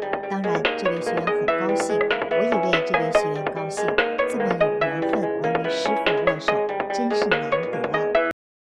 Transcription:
Already playing: 808-style bass G#1, clean electric guitar G#2, synth pluck D#5
0.02 clean electric guitar D#3, nylon-string guitar G3, closed hi-hat
0.13 808-style bass G#1, kick
0.23 nylon-string guitar G3
0.44 nylon-string guitar G#3, clean electric guitar A#3, closed hi-hat
0.55 808-style bass D#2, kick
0.65 nylon-string guitar A#3, clean electric guitar D#4, snare
0.85 clean electric guitar A#3, nylon-string guitar B3, synth pluck C#5, closed hi-hat
0.97 808-style bass B2, closed hi-hat
1.06 clean electric guitar G#3, nylon-string guitar A#3
1.17 808-style bass D#2, kick, closed hi-hat
1.27 808-style bass E2, clean electric guitar D#3, nylon-string guitar G#3, synth pluck D#5, closed hi-hat
1.48 nylon-string guitar E3, clean electric guitar E3, synth pluck E5, closed hi-hat
1.69 nylon-string guitar G3, clean electric guitar G#3, closed hi-hat
1.80 808-style bass E1, kick, closed hi-hat
1.89 nylon-string guitar G#3
2.01 cross-stick
2.10 808-style bass B1, nylon-string guitar A#3, clean electric guitar E4, snare, closed hi-hat
2.22 808-style bass E1, kick
2.31 nylon-string guitar B3, clean electric guitar E5, closed hi-hat
2.52 808-style bass B1, nylon-string guitar C#4, clean electric guitar E4, kick, closed hi-hat
2.63 closed hi-hat
2.73 nylon-string guitar B3, clean electric guitar B3, synth pluck E5, snare, closed hi-hat
2.94 clean electric guitar G#3, nylon-string guitar A#3, synth pluck G#5, cross-stick, open hi-hat
3.15 808-style bass G#1, clean electric guitar G#2, nylon-string guitar G#3, synth pluck D#5, kick, closed hi-hat
3.36 clean electric guitar D#3, nylon-string guitar G3, closed hi-hat
3.47 808-style bass G#1, kick
3.56 nylon-string guitar G3
3.77 nylon-string guitar G#3, clean electric guitar A#3, closed hi-hat
3.88 808-style bass G#1, kick
3.98 nylon-string guitar A#3, clean electric guitar D#4, snare
4.18 clean electric guitar A#3, nylon-string guitar B3, synth pluck C#5, closed hi-hat
4.30 808-style bass D#3, closed hi-hat
4.40 clean electric guitar G#3, nylon-string guitar A#3
4.51 808-style bass G#1, kick, closed hi-hat
4.60 808-style bass C#2, clean electric guitar D#3, nylon-string guitar G#3, synth pluck D#5, closed hi-hat
4.81 clean electric guitar C#3, nylon-string guitar E3, synth pluck E5, closed hi-hat
5.02 clean electric guitar E3, nylon-string guitar G3, closed hi-hat
5.09 closed hi-hat
5.13 808-style bass C#2, kick, closed hi-hat
5.23 nylon-string guitar G#3
5.34 808-style bass C#3
5.44 808-style bass C#2, nylon-string guitar A#3, clean electric guitar C#4, closed hi-hat
5.55 808-style bass C#2, kick
5.64 nylon-string guitar B3, clean electric guitar E4, closed hi-hat
5.85 808-style bass C#2, clean electric guitar C#4, nylon-string guitar C#4, kick, closed hi-hat
5.97 closed hi-hat
6.06 nylon-string guitar G#3, clean electric guitar G#3, snare, closed hi-hat
6.17 closed hi-hat
6.27 clean electric guitar E3, synth pluck C#5, cross-stick, open hi-hat
6.48 808-style bass G#1, clean electric guitar G#2, nylon-string guitar G#3, synth pluck D#5, kick, closed hi-hat
6.69 clean electric guitar D#3, nylon-string guitar G3, closed hi-hat
6.80 808-style bass G#1, kick
6.90 nylon-string guitar G3
7.11 nylon-string guitar G#3, clean electric guitar A#3, closed hi-hat
7.22 808-style bass D#2, kick
7.31 nylon-string guitar A#3, clean electric guitar D#4, snare
7.52 clean electric guitar A#3, nylon-string guitar B3, synth pluck C#5, closed hi-hat
7.63 808-style bass B2, closed hi-hat
7.73 clean electric guitar G#3, nylon-string guitar A#3
7.84 808-style bass D#2, kick, closed hi-hat
7.94 808-style bass E2, clean electric guitar D#3, nylon-string guitar G#3, synth pluck D#5, closed hi-hat
8.15 clean electric guitar E3, nylon-string guitar E3, synth pluck E5, closed hi-hat

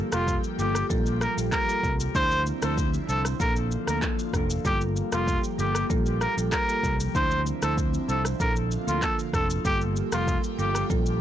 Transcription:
Already playing: analog synth pad F3 A#3 G4
0.12 fingered electric bass F1, marimba G3 A#3 F4 A4, trumpet F4, cross-stick, shaker
0.27 kick, shaker
0.44 shaker
0.58 fingered electric bass G1, marimba G3 A#3 F4 A4, trumpet G4, shaker
0.75 cross-stick, shaker
0.90 fingered electric bass A#1, marimba G3 A#3 F4 A4, kick, shaker
1.06 shaker
1.21 trumpet A#4, cross-stick, shaker
1.37 fingered electric bass A#1, marimba G3 A#3 F4 A4, shaker
1.52 trumpet A#4, kick, cross-stick, clap, shaker
1.68 marimba G3 A#3 F4 A4, shaker
1.83 fingered electric bass C2, kick, shaker
2.00 shaker
2.15 fingered electric bass D2, analog synth pad D3 C4 E4, marimba F3 D4 E4 C5, trumpet C5, kick, shaker
2.31 shaker
2.46 shaker
2.62 fingered electric bass D2, marimba F3 D4 E4 C5, trumpet A4, cross-stick, shaker
2.77 kick, shaker
2.94 shaker
3.08 fingered electric bass C2, marimba F3 D4 E4 C5, trumpet A4, shaker
3.25 cross-stick, shaker
3.40 fingered electric bass A#1, analog synth pad D3 A#3 F4, marimba F3 A#3 D4 A4, trumpet A#4, kick, shaker
3.56 shaker
3.71 shaker
3.87 fingered electric bass D2, marimba F3 A#3 D4 A4, trumpet A#4, cross-stick, shaker
4.02 kick, cross-stick, clap, shaker
4.19 shaker
4.33 fingered electric bass F1, marimba F3 A#3 D4 A4, kick, cross-stick, shaker
4.50 shaker
4.65 fingered electric bass G1, analog synth pad F3 G4, marimba G3 A#3 F4 A4, trumpet G4, kick, shaker
4.81 shaker
4.96 shaker
5.12 fingered electric bass F1, marimba G3 A#3 F4 A4, trumpet F4, cross-stick, shaker
5.27 kick, shaker
5.44 shaker
5.58 fingered electric bass G1, marimba G3 A#3 F4 A4, trumpet G4, shaker
5.75 cross-stick, shaker
5.90 fingered electric bass A#1, marimba G3 A#3 F4 A4, kick, shaker
6.06 shaker
6.21 trumpet A#4, cross-stick, shaker
6.37 fingered electric bass A#1, marimba G3 A#3 F4 A4, shaker
6.52 trumpet A#4, kick, cross-stick, clap, shaker
6.68 marimba G3 A#3 F4 A4, shaker
6.83 fingered electric bass C2, kick, shaker
7.00 shaker
7.15 fingered electric bass D2, analog synth pad D3 C4 E4, marimba F3 D4 E4 C5, trumpet C5, kick, shaker
7.31 shaker
7.46 shaker
7.62 fingered electric bass D2, marimba F3 D4 E4 C5, trumpet A4, cross-stick, shaker
7.77 kick, shaker
7.94 shaker
8.08 fingered electric bass C2, marimba F3 D4 E4 C5, trumpet A4, shaker
8.25 cross-stick, shaker
8.40 fingered electric bass A#1, analog synth pad D3 A#3 F4, marimba F3 A#3 D4 A4, trumpet A#4, kick, shaker
8.56 shaker
8.71 shaker
8.87 fingered electric bass D2, marimba F3 A#3 D4 A4, trumpet F4, shaker
9.02 trumpet A4, kick, cross-stick, clap, shaker
9.19 shaker
9.33 fingered electric bass F1, marimba F3 A#3 D4 A4, trumpet A4, kick, cross-stick, shaker
9.50 shaker
9.65 fingered electric bass G1, analog synth pad F3 A#3 G4, marimba G3 A#3 F4 A4, trumpet G4, kick, shaker
9.81 shaker
9.96 shaker
10.12 fingered electric bass F1, marimba G3 A#3 F4 A4, trumpet F4, cross-stick, shaker
10.27 kick, shaker
10.44 shaker
10.58 fingered electric bass G1, marimba G3 A#3 F4 A4, trumpet G4, shaker
10.75 cross-stick, shaker
10.90 fingered electric bass A#1, marimba G3 A#3 F4 A4, kick, shaker
11.06 shaker

